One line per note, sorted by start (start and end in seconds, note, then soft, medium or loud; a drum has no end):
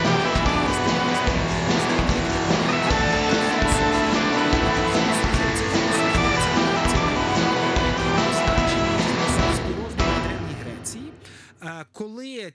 0.04 0.24 E2 medium
0.04 0.25 B2 loud
0.04 0.26 E3 medium
0.04 0.25 G4 loud
0.04 snare loud
0.04 open hi-hat medium
0.04 shaker loud
0.17 shaker soft
0.25 0.43 E2 medium
0.25 0.45 B2 medium
0.25 0.44 E3 loud
0.25 0.45 E4 loud
0.25 open hi-hat medium
0.25 shaker medium
0.36 kick medium
0.45 0.85 E2 medium
0.45 0.86 B2 loud
0.45 0.87 E3 loud
0.45 0.66 D4 loud
0.45 kick loud
0.45 open hi-hat medium
0.45 shaker loud
0.66 0.87 B3 medium
0.66 open hi-hat medium
0.66 shaker medium
0.78 shaker soft
0.87 1.06 E2 medium
0.87 1.07 B2 loud
0.87 1.07 E3 medium
0.87 1.27 B3 loud
0.87 snare loud
0.87 open hi-hat medium
0.87 shaker loud
0.99 shaker soft
1.07 1.26 E2 medium
1.07 1.26 B2 medium
1.07 1.27 E3 loud
1.07 open hi-hat medium
1.07 shaker medium
1.27 1.66 E2 medium
1.27 1.68 B2 medium
1.27 1.68 E3 loud
1.27 kick loud
1.27 open hi-hat loud
1.27 shaker medium
1.40 shaker soft
1.47 open hi-hat medium
1.47 shaker medium
1.60 shaker soft
1.68 1.87 E2 medium
1.68 1.88 B2 medium
1.68 1.88 E3 loud
1.68 snare loud
1.68 open hi-hat medium
1.68 shaker loud
1.88 2.08 E2 medium
1.88 2.09 B2 medium
1.88 2.09 E3 loud
1.88 open hi-hat medium
1.88 shaker medium
1.99 kick medium
1.99 shaker soft
2.09 2.48 E2 loud
2.09 2.49 B2 medium
2.09 2.49 E3 loud
2.09 kick loud
2.09 open hi-hat loud
2.09 shaker loud
2.29 open hi-hat medium
2.29 shaker medium
2.49 2.68 E2 medium
2.49 2.69 B2 medium
2.49 2.69 E3 medium
2.49 snare loud
2.49 open hi-hat medium
2.49 shaker loud
2.68 2.89 E2 medium
2.68 2.89 B2 medium
2.68 2.89 E3 medium
2.68 2.71 D#5 medium
2.68 open hi-hat medium
2.68 shaker medium
2.72 2.91 E5 loud
2.79 shaker soft
2.87 3.28 D3 medium
2.87 3.30 A3 loud
2.87 3.30 D4 loud
2.87 2.90 G#4 medium
2.87 kick loud
2.87 crash loud
2.87 shaker loud
2.92 3.11 A4 medium
3.09 3.51 A4 medium
3.09 open hi-hat medium
3.09 shaker medium
3.20 shaker soft
3.29 3.49 D3 medium
3.29 3.51 A3 loud
3.29 3.50 D4 loud
3.29 snare loud
3.29 open hi-hat medium
3.29 shaker loud
3.51 3.71 D3 medium
3.51 3.71 A3 medium
3.51 3.72 D4 medium
3.51 3.72 E4 medium
3.51 open hi-hat medium
3.51 shaker medium
3.62 kick medium
3.62 shaker soft
3.72 4.12 D3 medium
3.72 4.13 A3 medium
3.72 4.14 D4 loud
3.72 3.93 A4 loud
3.72 kick medium
3.72 open hi-hat medium
3.72 shaker loud
3.92 4.13 E4 medium
3.92 open hi-hat medium
3.92 shaker medium
4.03 shaker soft
4.11 4.32 D3 medium
4.11 4.33 A3 loud
4.11 4.33 D4 loud
4.11 snare loud
4.11 open hi-hat medium
4.11 shaker loud
4.24 shaker soft
4.32 4.51 D3 loud
4.32 4.52 A3 medium
4.32 5.11 B3 medium
4.32 4.52 D4 medium
4.32 open hi-hat medium
4.32 shaker medium
4.37 5.13 E4 medium
4.52 4.92 A2 medium
4.52 4.93 E3 loud
4.52 4.93 A3 loud
4.52 kick loud
4.52 open hi-hat medium
4.52 shaker loud
4.65 shaker soft
4.73 open hi-hat medium
4.73 shaker medium
4.93 5.13 A2 medium
4.93 5.15 E3 loud
4.93 5.14 A3 loud
4.93 snare loud
4.93 open hi-hat medium
4.93 shaker loud
5.13 5.32 A2 medium
5.13 5.33 E3 medium
5.13 5.33 A3 medium
5.13 open hi-hat medium
5.13 shaker medium
5.24 kick medium
5.24 shaker soft
5.33 5.72 A2 loud
5.33 5.74 E3 loud
5.33 5.73 A3 loud
5.33 kick medium
5.33 open hi-hat medium
5.33 shaker loud
5.54 open hi-hat medium
5.54 shaker medium
5.65 shaker soft
5.73 5.93 A2 medium
5.73 5.94 E3 loud
5.73 5.93 A3 loud
5.73 snare loud
5.73 open hi-hat loud
5.73 shaker loud
5.94 6.13 A2 medium
5.94 6.15 E3 medium
5.94 6.14 A3 medium
5.94 5.96 D#5 medium
5.94 open hi-hat medium
5.99 6.16 E5 loud
6.14 6.54 E2 loud
6.14 6.54 B2 loud
6.14 6.56 E3 loud
6.14 6.36 D5 loud
6.14 kick loud
6.14 crash loud
6.14 shaker medium
6.25 shaker soft
6.35 6.56 B4 loud
6.35 open hi-hat medium
6.35 shaker medium
6.55 6.74 E2 medium
6.55 6.75 B2 loud
6.55 6.76 E3 loud
6.55 6.76 G4 loud
6.55 snare loud
6.55 open hi-hat medium
6.55 shaker medium
6.75 6.94 E2 medium
6.75 6.94 B2 medium
6.75 6.95 E3 medium
6.75 6.96 E4 loud
6.75 open hi-hat medium
6.75 shaker medium
6.85 kick loud
6.85 shaker soft
6.95 7.35 E2 medium
6.95 7.34 B2 loud
6.95 7.36 E3 loud
6.95 7.16 D4 loud
6.95 kick loud
6.95 open hi-hat medium
6.95 shaker loud
7.15 7.36 B3 medium
7.15 open hi-hat medium
7.15 shaker medium
7.26 shaker soft
7.35 7.55 E2 medium
7.35 7.54 B2 medium
7.35 7.56 E3 medium
7.35 7.77 B3 loud
7.35 snare loud
7.35 open hi-hat medium
7.35 shaker loud
7.55 7.74 E2 medium
7.55 7.75 B2 loud
7.55 7.75 E3 loud
7.55 open hi-hat medium
7.55 shaker medium
7.76 8.14 E2 loud
7.76 8.14 B2 medium
7.76 8.15 E3 loud
7.76 7.97 B4 medium
7.76 kick loud
7.76 open hi-hat medium
7.76 shaker medium
7.86 shaker soft
7.97 8.17 G4 medium
7.97 open hi-hat medium
7.97 shaker medium
8.15 8.35 E2 medium
8.15 8.36 B2 loud
8.15 8.36 E3 loud
8.15 8.95 E4 loud
8.15 snare loud
8.15 open hi-hat medium
8.15 shaker medium
8.37 8.55 E2 medium
8.37 8.56 B2 medium
8.37 8.56 E3 loud
8.37 open hi-hat medium
8.37 shaker medium
8.48 kick medium
8.56 8.97 E2 medium
8.56 8.97 B2 loud
8.56 8.98 E3 loud
8.56 kick loud
8.56 open hi-hat medium
8.56 shaker loud
8.78 open hi-hat medium
8.78 shaker medium
8.88 shaker soft
8.98 9.16 E2 medium
8.98 9.16 B2 medium
8.98 9.17 E3 medium
8.98 snare loud
8.98 open hi-hat loud
8.98 shaker loud
9.17 9.36 E2 medium
9.17 9.37 B2 medium
9.17 9.37 E3 medium
9.17 snare medium
9.17 shaker medium
9.29 floor tom loud
9.29 shaker soft
9.38 9.50 E2 loud
9.38 9.50 B2 loud
9.38 9.51 E3 loud
9.38 9.50 E4 medium
9.38 kick loud
9.38 snare medium
9.38 shaker medium
9.98 10.15 E2 medium
9.98 10.15 B2 loud
9.98 10.15 E3 loud
9.98 10.18 E4 loud
9.98 kick loud
9.98 crash medium
9.98 shaker medium